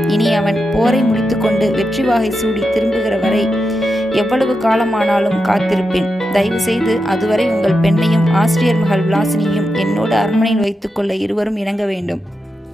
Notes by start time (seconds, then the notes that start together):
Already playing: E3 E4 G#4 D5
0.25 D5
0.56 G#4
0.85 A3 C#5
1.14 A4
1.44 C#5
1.74 A4
2.03 F#4
2.33 A4
2.62 C#5
2.92 A4
3.23 A3 C#5
3.52 A4
3.82 C#5
4.12 A4
4.41 F#4
4.71 A4
5.00 C#5
5.31 F#3
5.59 F#3 C#5
5.90 F#4
6.20 B4
6.38 C#5
6.51 F#4
6.80 E4
7.10 F#4
7.38 C#5
7.68 E3
7.97 E3 B4
8.27 A4
8.57 B4
8.86 A4
9.15 D4
9.45 A4
9.75 B4
10.05 A4
10.33 A3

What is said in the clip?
இனி அவன் போரை முடித்துக்கொண்டு வெற்றி வாகை சூடி திரும்புகிற வரை எவ்வளவு காலமானாலும் காத்திருப்பேன். தயவு செய்து அதுவரை உங்கள் பெண்ணையும் ஆசிரியர் மகள் விலாசினியும் என்னோடு அரண்மனையில் வைத்துக்கொள்ள இருவரும் இணங்க வேண்டும்.